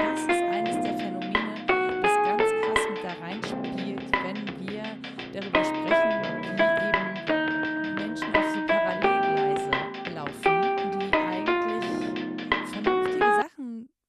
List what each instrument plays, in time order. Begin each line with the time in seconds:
Already playing: fingered electric bass A#1, tine electric piano D#3 G#3 A#3 C4 G4, hollow-body jazz guitar D#4
0.17 closed hi-hat
0.29 fingered electric bass G#1, hollow-body jazz guitar F4, closed hi-hat
0.53 closed hi-hat
0.61 fingered electric bass B1, tine electric piano C#3 F#3
0.66 tine electric piano A3, closed hi-hat
0.71 tine electric piano B3 D#4
0.85 closed hi-hat
0.99 closed hi-hat
1.22 closed hi-hat
1.35 cross-stick, closed hi-hat
1.56 closed hi-hat
1.68 fingered electric bass B1, hollow-body jazz guitar F#4, kick, closed hi-hat
1.89 kick, closed hi-hat
2.04 hollow-body jazz guitar G#4, kick, closed hi-hat
2.25 muted fingered electric bass stroke, closed hi-hat
2.39 fingered electric bass C#2, hollow-body jazz guitar A4, kick, closed hi-hat
2.63 cross-stick, closed hi-hat
2.76 cross-stick, closed hi-hat
2.96 closed hi-hat
3.09 closed hi-hat
3.30 fingered electric bass G#1, closed hi-hat
3.39 tine electric piano C3 F3
3.44 fingered electric bass A#1, tine electric piano C#3 G#3, kick, closed hi-hat
3.48 tine electric piano A#3 C4
3.64 closed hi-hat
3.78 closed hi-hat
3.98 kick, closed hi-hat
4.14 cross-stick, closed hi-hat
4.35 closed hi-hat
4.47 fingered electric bass C#2, kick, closed hi-hat
4.68 kick, closed hi-hat
4.84 closed hi-hat
5.04 muted fingered electric bass stroke, closed hi-hat
5.18 fingered electric bass A#1, closed hi-hat
5.42 closed hi-hat
5.53 fingered electric bass C#2, hollow-body jazz guitar D#4, cross-stick, closed hi-hat
5.74 closed hi-hat
5.88 fingered electric bass C#2, hollow-body jazz guitar E4, closed hi-hat
6.11 closed hi-hat
6.18 tine electric piano C#3 E3
6.23 fingered electric bass D#2, tine electric piano G3, closed hi-hat
6.28 tine electric piano D#3 A#3
6.43 closed hi-hat
6.57 hollow-body jazz guitar E4, closed hi-hat
6.77 kick, closed hi-hat
6.94 cross-stick, closed hi-hat
7.16 closed hi-hat
7.27 fingered electric bass D#2, hollow-body jazz guitar D#4, kick, closed hi-hat
7.48 kick, closed hi-hat
7.63 kick, closed hi-hat
7.84 muted fingered electric bass stroke, closed hi-hat
7.97 fingered electric bass E2, kick, closed hi-hat
8.22 cross-stick, closed hi-hat
8.34 hollow-body jazz guitar D#4, cross-stick, closed hi-hat
8.54 closed hi-hat
8.68 hollow-body jazz guitar E4, closed hi-hat
8.88 fingered electric bass G1, closed hi-hat
8.96 tine electric piano D#3 G#3
9.02 fingered electric bass G#1, tine electric piano A#3 C4, hollow-body jazz guitar G4, kick, closed hi-hat
9.09 tine electric piano G4
9.23 closed hi-hat
9.37 closed hi-hat
9.56 kick, closed hi-hat
9.73 cross-stick, closed hi-hat
9.94 closed hi-hat
10.05 fingered electric bass A#1, kick, closed hi-hat
10.27 kick, closed hi-hat
10.43 hollow-body jazz guitar G4, closed hi-hat
10.63 muted fingered electric bass stroke, closed hi-hat
10.77 fingered electric bass G1, closed hi-hat
11.00 closed hi-hat
11.11 fingered electric bass A#1, hollow-body jazz guitar D#4, cross-stick, closed hi-hat
11.32 closed hi-hat
11.46 fingered electric bass G#1, hollow-body jazz guitar F4, closed hi-hat
11.68 closed hi-hat
11.78 tine electric piano C#3 F#3
11.82 fingered electric bass B1, tine electric piano A3, closed hi-hat
11.87 tine electric piano B3 D#4
12.01 closed hi-hat
12.16 closed hi-hat
12.38 closed hi-hat
12.52 cross-stick, closed hi-hat
12.73 closed hi-hat
12.84 fingered electric bass B1, hollow-body jazz guitar F#4, kick, closed hi-hat
13.06 kick, closed hi-hat
13.21 hollow-body jazz guitar G#4, kick, closed hi-hat